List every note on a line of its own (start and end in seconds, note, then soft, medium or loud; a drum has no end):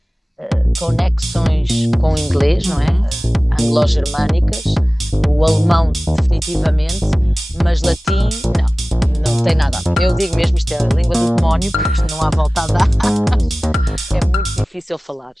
0.52 0.62 A#1 soft
0.52 kick loud
0.65 0.73 A#1 loud
0.75 open hi-hat medium
0.88 0.96 A#1 medium
0.99 kick medium
1.22 1.33 A#1 soft
1.22 open hi-hat loud
1.35 1.66 A#1 medium
1.46 kick loud
1.70 2.07 A#2 medium
1.70 open hi-hat medium
1.93 kick medium
2.06 2.14 F2 medium
2.17 2.27 F2 soft
2.17 open hi-hat loud
2.30 2.38 F2 medium
2.41 2.51 A#1 soft
2.41 kick loud
2.53 2.62 A#1 loud
2.64 open hi-hat loud
2.77 2.85 A#1 medium
2.88 kick medium
3.11 3.22 A#1 soft
3.11 open hi-hat loud
3.24 3.55 A#1 medium
3.35 kick loud
3.58 3.96 A#2 medium
3.58 open hi-hat medium
3.82 kick loud
3.95 4.03 F2 medium
4.06 4.16 G#1 soft
4.06 open hi-hat loud
4.18 4.27 G#1 medium
4.29 4.40 G#1 soft
4.29 kick loud
4.42 4.51 G#1 loud
4.53 open hi-hat loud
4.65 4.74 G#1 medium
4.77 kick loud
5.00 5.10 G#1 soft
5.00 open hi-hat loud
5.13 5.43 G#1 medium
5.24 kick loud
5.47 5.85 G#2 medium
5.47 open hi-hat medium
5.71 kick loud
5.84 5.92 D#2 medium
5.95 6.05 D#2 soft
5.95 open hi-hat loud
6.07 6.16 D#2 medium
6.18 6.29 G#1 soft
6.18 kick loud
6.31 6.39 G#1 loud
6.42 open hi-hat loud
6.54 6.63 G#1 medium
6.66 kick loud
6.89 7.00 G#1 soft
6.89 open hi-hat loud
7.02 7.33 G#1 medium
7.13 kick loud
7.37 open hi-hat loud
7.49 7.58 D#1 soft
7.60 7.70 D#1 medium
7.60 kick loud
7.84 7.94 C2 medium
7.84 open hi-hat loud
8.08 8.18 A#1 soft
8.08 kick loud
8.08 closed hi-hat medium
8.08 high woodblock medium
8.20 8.29 A#1 loud
8.20 closed hi-hat soft
8.31 open hi-hat medium
8.44 8.52 A#1 medium
8.44 closed hi-hat soft
8.55 kick medium
8.55 closed hi-hat medium
8.68 closed hi-hat soft
8.79 8.89 A#1 soft
8.79 open hi-hat loud
8.91 9.22 A#1 medium
8.91 closed hi-hat soft
9.02 kick loud
9.02 closed hi-hat medium
9.15 closed hi-hat soft
9.26 9.63 A#2 medium
9.26 open hi-hat medium
9.39 closed hi-hat soft
9.49 kick loud
9.49 closed hi-hat medium
9.62 9.70 F2 medium
9.62 closed hi-hat soft
9.73 9.83 F2 soft
9.73 open hi-hat loud
9.86 9.94 F2 medium
9.86 closed hi-hat soft
9.96 10.07 A#1 soft
9.96 kick loud
9.96 closed hi-hat medium
9.96 high woodblock medium
10.09 10.17 A#1 loud
10.09 closed hi-hat soft
10.20 open hi-hat medium
10.33 10.41 A#1 medium
10.33 closed hi-hat soft
10.44 kick medium
10.44 closed hi-hat medium
10.57 closed hi-hat soft
10.67 10.77 A#1 soft
10.67 open hi-hat loud
10.80 11.10 A#1 medium
10.80 closed hi-hat soft
10.91 kick loud
10.91 closed hi-hat medium
11.04 closed hi-hat soft
11.14 11.52 A#2 medium
11.14 open hi-hat medium
11.27 closed hi-hat soft
11.38 kick medium
11.38 closed hi-hat medium
11.51 11.59 F2 medium
11.51 closed hi-hat soft
11.62 11.72 G#1 soft
11.62 open hi-hat loud
11.74 11.83 G#1 medium
11.74 closed hi-hat soft
11.74 high woodblock medium
11.85 11.96 G#1 soft
11.85 kick loud
11.85 closed hi-hat medium
11.85 high woodblock medium
11.98 12.06 G#1 loud
11.98 closed hi-hat soft
12.09 open hi-hat medium
12.21 12.30 G#1 medium
12.21 closed hi-hat soft
12.32 kick medium
12.32 closed hi-hat medium
12.45 closed hi-hat soft
12.56 12.66 G#1 soft
12.56 open hi-hat loud
12.69 12.99 G#1 medium
12.69 closed hi-hat soft
12.80 kick loud
12.80 closed hi-hat medium
12.92 closed hi-hat soft
13.03 13.41 G#2 medium
13.03 open hi-hat medium
13.16 closed hi-hat soft
13.27 kick medium
13.27 closed hi-hat medium
13.40 13.48 D#2 medium
13.40 closed hi-hat soft
13.51 13.61 D#2 soft
13.51 open hi-hat loud
13.63 13.72 D#2 medium
13.63 closed hi-hat soft
13.74 13.85 G#1 soft
13.74 kick loud
13.74 closed hi-hat medium
13.74 high woodblock medium
13.87 13.95 G#1 loud
13.87 closed hi-hat soft
13.98 open hi-hat medium
14.11 14.19 G#1 loud
14.11 closed hi-hat soft
14.22 kick medium
14.22 closed hi-hat medium
14.34 closed hi-hat soft
14.34 high woodblock medium
14.45 14.55 G#1 soft
14.45 open hi-hat loud
14.58 14.64 G#1 medium
14.58 closed hi-hat soft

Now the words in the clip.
uh, conexões com o inglês, uhum. não é? Uh, anglo-germânicas, o alemão definitivamente, mas latim, não não tem nada a ver. Eu digo mesmo, isto é a língua do demónio, porque não há volta a dar. é muito difícil falar.